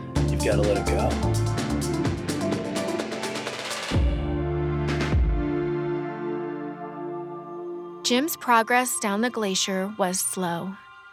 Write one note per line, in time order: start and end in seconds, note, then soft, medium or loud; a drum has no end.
0.16 0.47 D2 loud
0.16 3.93 D3 medium
0.16 3.90 D3 medium
0.16 2.03 A3 medium
0.16 3.93 A3 medium
0.16 3.93 D4 loud
0.16 0.22 D4 medium
0.16 0.24 F4 loud
0.16 2.03 F4 medium
0.16 snare soft
0.16 closed hi-hat medium
0.16 riser medium
0.16 cabasa medium
0.28 0.36 A3 medium
0.28 0.31 D4 medium
0.28 closed hi-hat medium
0.28 cabasa soft
0.40 0.48 A3 medium
0.40 0.48 D4 loud
0.40 open hi-hat loud
0.40 cabasa loud
0.52 0.82 D2 medium
0.52 0.59 F4 medium
0.52 0.55 F4 medium
0.52 2.05 A4 medium
0.52 closed hi-hat medium
0.52 cabasa soft
0.63 0.71 A3 medium
0.63 2.05 A5 medium
0.63 snare medium
0.63 closed hi-hat medium
0.63 cabasa soft
0.76 0.83 A3 medium
0.76 0.79 F5 loud
0.76 closed hi-hat medium
0.76 cabasa soft
0.86 1.18 D2 loud
0.86 0.95 F4 loud
0.86 0.95 A4 loud
0.86 open hi-hat loud
0.86 cabasa medium
0.99 1.07 A3 medium
0.99 1.04 D4 medium
0.99 2.81 F5 medium
0.99 closed hi-hat medium
0.99 cabasa soft
1.11 1.19 A3 medium
1.11 1.16 A3 medium
1.11 snare medium
1.11 closed hi-hat medium
1.11 cabasa medium
1.22 1.53 A1 medium
1.22 1.28 D4 loud
1.22 1.30 F4 medium
1.22 closed hi-hat medium
1.22 cabasa soft
1.34 1.42 A3 medium
1.34 open hi-hat loud
1.34 cabasa loud
1.46 1.54 F4 medium
1.46 1.49 F4 medium
1.46 closed hi-hat medium
1.46 cabasa soft
1.58 1.66 A3 medium
1.58 snare medium
1.58 closed hi-hat medium
1.58 cabasa medium
1.70 2.00 D2 medium
1.70 1.78 A3 medium
1.70 closed hi-hat medium
1.70 cabasa soft
1.81 1.90 F4 medium
1.81 open hi-hat loud
1.81 cabasa medium
1.93 2.01 A3 medium
1.93 1.97 E4 loud
1.93 closed hi-hat medium
1.93 cabasa soft
2.05 2.36 G1 loud
2.05 2.10 F4 medium
2.05 2.13 F4 medium
2.05 3.92 G4 medium
2.05 kick loud
2.05 snare medium
2.05 closed hi-hat medium
2.05 cabasa medium
2.17 2.25 G3 medium
2.17 closed hi-hat medium
2.17 cabasa soft
2.29 2.34 D4 medium
2.29 2.37 A4 medium
2.29 snare medium
2.29 open hi-hat loud
2.29 cabasa loud
2.36 3.94 G5 medium
2.41 2.71 G1 medium
2.41 2.48 G3 medium
2.41 2.44 F4 medium
2.41 closed hi-hat medium
2.41 cabasa soft
2.52 2.58 A3 medium
2.52 2.60 A#4 medium
2.52 kick loud
2.52 snare medium
2.52 closed hi-hat medium
2.52 cabasa medium
2.65 2.72 G3 medium
2.65 2.70 D4 medium
2.65 closed hi-hat medium
2.65 cabasa soft
2.76 3.07 G1 loud
2.76 2.84 G3 medium
2.76 2.79 D5 medium
2.76 snare medium
2.76 open hi-hat loud
2.76 cabasa loud
2.88 2.91 E4 loud
2.88 2.96 F4 medium
2.88 3.94 A#5 medium
2.88 open hi-hat medium
2.88 cabasa soft
2.99 3.08 G3 medium
2.99 kick loud
2.99 snare medium
2.99 closed hi-hat medium
2.99 cabasa medium
3.12 3.42 D2 medium
3.12 3.19 G3 medium
3.12 3.17 A4 medium
3.12 snare medium
3.12 closed hi-hat medium
3.12 cabasa soft
3.23 3.31 D4 medium
3.23 3.31 G4 loud
3.23 snare medium
3.23 open hi-hat loud
3.23 cabasa medium
3.35 3.43 G3 medium
3.35 3.40 D4 medium
3.35 snare medium
3.35 closed hi-hat medium
3.35 cabasa soft
3.47 3.55 G3 medium
3.47 3.52 A3 medium
3.47 kick loud
3.47 snare loud
3.47 closed hi-hat medium
3.47 cabasa soft
3.53 snare medium
3.59 3.89 G1 medium
3.59 snare loud
3.59 closed hi-hat medium
3.59 cabasa soft
3.65 snare loud
3.71 3.79 G3 medium
3.71 3.74 D5 medium
3.71 snare loud
3.71 open hi-hat loud
3.71 cabasa loud
3.77 snare medium
3.83 3.90 G3 medium
3.83 snare medium
3.83 closed hi-hat medium
3.83 cabasa soft
3.88 snare loud
3.94 5.32 D2 loud
3.94 8.12 D3 medium
3.94 8.12 A3 medium
3.94 4.16 D4 loud
3.94 8.12 D4 medium
3.94 8.12 F4 loud
3.94 8.12 F4 medium
3.94 kick loud
4.01 8.19 A4 medium
4.09 8.26 F5 medium
4.15 8.33 A5 medium
4.89 snare medium
5.01 snare medium
5.12 kick loud